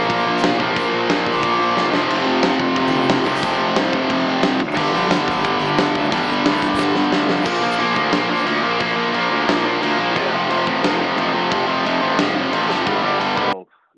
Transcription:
Already playing: A#2 F3 A#3
0.10 A#1, kick, crash
0.26 A#1
0.42 A#1, snare, crash
0.58 F1 A#2 F3 A#3, kick
0.76 A#1, kick, crash
0.92 A#1
1.09 F2, snare, crash
1.26 A#1, kick
1.43 A#1, kick, crash
1.60 A#1
1.77 F1, snare
1.91 F1 F2 C3 F3, snare
2.10 F1, crash
2.27 F1
2.43 F1, snare, crash
2.60 F1, kick
2.76 F1, kick, crash
2.93 F1
3.09 F1, snare, crash
3.25 C2 F2 C3 F3, kick
3.43 F1, kick, crash
3.59 F1
3.76 C2, snare, crash
3.93 F1, kick
4.10 F1, kick, crash
4.27 F1
4.43 C2, snare, crash
4.60 D2, kick
4.75 G1 G2 D3 G3, kick, crash
4.95 G1
5.11 G1, snare, crash
5.28 G1, kick
5.44 G1, kick, crash
5.62 G1
5.78 G1, snare, crash
5.95 D2, kick
6.10 G1 G2 D3 G3, kick, crash
6.29 G1
6.46 D2, snare, crash
6.62 G1, kick
6.79 G1, kick, snare
6.95 G1, snare
7.11 D2, snare
7.29 F2, snare
7.45 A#1 A#2 F3 A#3, kick, crash
7.62 A#1 A#2 F3 A#3
7.79 A#1 A#2 F3 A#3, crash
7.95 D2 A#2 F3 A#3, kick
8.12 A#1 A#2 F3 A#3, snare, crash
8.29 A#2 F3 A#3
8.46 D2 A#2 F3 A#3, crash
8.62 A#1 A#2 F3 A#3
8.79 A#1 A#2 F3 A#3, kick, crash
8.96 A#1 A#2 F3 A#3
9.13 A#1 A#2 F3 A#3, crash
9.30 D2 A#2 F3 A#3
9.47 A#1 A#2 F3 A#3, snare, crash
9.64 A#2 F3 A#3
9.81 D2 A#2 F3 A#3, crash
9.99 A#1 A#2 F3 A#3
10.15 F1 F2 C3 F3, kick, crash
10.33 F1 F2 C3 F3
10.49 F1 F2 C3 F3, crash
10.66 A1 F2 C3 F3, kick
10.83 F1 F2 C3 F3, snare, crash
11.00 F2 C3 F3
11.17 A1 F2 C3 F3, crash
11.34 F1 F2 C3 F3
11.51 F1 F2 C3 F3, kick, crash
11.68 F1 F2 C3 F3
11.85 F1 F2 C3 F3, crash
12.02 A1 F2 C3 F3
12.18 F1 F2 C3 F3, snare, crash
12.35 F2 C3 F3
12.52 A1 F2 C3 F3, crash
12.69 F1 F2 C3 F3, snare
12.85 G1 G2 D3 G3, kick, crash
13.03 G1 G2 D3 G3
13.19 G1 G2 D3 G3, crash
13.36 C2 G2 D3 G3, kick

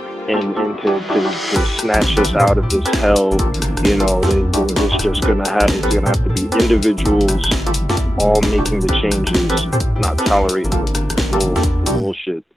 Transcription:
Already playing: G3 C4 D4 F4 G4 A4 A#4 C5 G5
0.11 A#3, shaker
0.18 shaker
0.34 A#3 F4 G4 A4
0.41 open hi-hat, shaker
0.56 A#3 F4 G4 A4, shaker
0.64 E3 E4 F#4 G4 B4, reverse cymbal, shaker
0.81 D5
0.87 G3 D4 E4 F#4 G4, open hi-hat, shaker
1.02 shaker
1.07 D4 E4 F#4 G4 F#5, shaker
1.25 D4 E4 F#4 G4
1.33 E4, open hi-hat, shaker
1.48 shaker
1.56 C4 E4 G4 A4 B4, kick, closed hi-hat, crash, shaker
1.79 cross-stick, open hi-hat, shaker
1.94 A1 E4 G4, cross-stick, closed hi-hat, shaker
2.02 kick, snare, shaker
2.17 C4 G4 A4 B4, closed hi-hat
2.24 E4 G4, open hi-hat, shaker
2.40 A2 C4 G4 A4 C5, shaker
2.47 kick, closed hi-hat, shaker
2.62 E4 G4
2.70 D2, open hi-hat, shaker
2.85 C4 G4 A4 B4, closed hi-hat, shaker
2.93 C4 E4, kick, snare, closed hi-hat, shaker
3.08 A1
3.16 open hi-hat, shaker
3.31 G1 A#3 D4, shaker
3.39 A#3 F4 G4 A4, kick, closed hi-hat, shaker
3.54 open hi-hat
3.62 A#3 D4, cross-stick, open hi-hat, shaker
3.77 G1, cross-stick, closed hi-hat, shaker
3.85 kick, snare, shaker
4.00 A#3 D4 F4 G4 A4, closed hi-hat
4.08 open hi-hat, shaker
4.23 E2 A#3 F4 G4 A4, snare, shaker
4.31 B3 D4, kick, closed hi-hat, shaker
4.54 B1 D4 E4 F#4 G4, open hi-hat, shaker
4.69 closed hi-hat, shaker
4.76 B3 D4 E4 F#4 G4, kick, snare, closed hi-hat, shaker
4.92 E2 D4 E4 F#4 G4
4.99 D1 E4 G4, cross-stick, open hi-hat, shaker
5.15 B1, shaker
5.22 C4 G4 A4 B4, kick, closed hi-hat, shaker
5.45 cross-stick, open hi-hat, shaker
5.60 A1 C4 A4, cross-stick, closed hi-hat, shaker
5.68 kick, snare, shaker
5.83 C4 G4 A4 B4, closed hi-hat
5.91 C4 A4, open hi-hat, shaker
6.06 A2 C4 G4 A4 C5, shaker
6.14 kick, closed hi-hat, shaker
6.29 C4 A4
6.37 D2, open hi-hat, shaker
6.52 C4 G4 A4 B4, closed hi-hat, shaker
6.60 C4 E4, kick, snare, closed hi-hat, shaker
6.75 A1
6.83 open hi-hat, shaker
6.98 G1 G3 E4, shaker
7.05 A#3 F4 G4 A4, kick, closed hi-hat, shaker
7.21 open hi-hat
7.28 G3 E4, cross-stick, open hi-hat, shaker
7.44 G1, cross-stick, closed hi-hat, shaker
7.51 kick, snare, shaker
7.66 G3 A#3 E4 F4 G4 A4, closed hi-hat
7.74 open hi-hat, shaker
7.90 E2 A#3 F4 G4 A4, snare, shaker
7.97 G3 E4, kick, closed hi-hat, shaker
8.20 E1, open hi-hat, shaker
8.35 closed hi-hat, shaker
8.43 B3 D4, kick, snare, closed hi-hat, shaker
8.58 E1 D4 E4 F#4 G4
8.66 B3 D4, cross-stick, open hi-hat, shaker
8.81 shaker
8.89 A1 C4 E4 G4 A4 B4, kick, closed hi-hat, shaker
9.12 cross-stick, open hi-hat, shaker
9.27 A1 E4 G4, cross-stick, closed hi-hat, shaker
9.35 kick, snare, shaker
9.50 C4 G4 A4 B4, closed hi-hat
9.57 E4 G4, open hi-hat, shaker
9.73 A2 C4 G4 A4 C5, shaker
9.80 kick, closed hi-hat, shaker
9.95 E4 G4
10.03 D2, open hi-hat, shaker
10.18 C4 G4 A4 B4, closed hi-hat, shaker
10.26 C4 E4, kick, snare, closed hi-hat, shaker
10.41 A1
10.49 open hi-hat, shaker
10.64 G1 A#3 D4, shaker
10.72 A#3 F4 G4 A4, kick, closed hi-hat, shaker
10.87 open hi-hat
10.95 A#3 D4, cross-stick, open hi-hat, shaker
11.10 G1, cross-stick, closed hi-hat, shaker
11.18 kick, snare, shaker
11.33 A#3 D4 F4 G4 A4, closed hi-hat
11.41 open hi-hat, shaker
11.56 E2 A#3 F4 G4 A4, snare, shaker
11.63 B3 D4, kick, closed hi-hat, shaker
11.86 B1 D4 E4 F#4 G4, open hi-hat, shaker

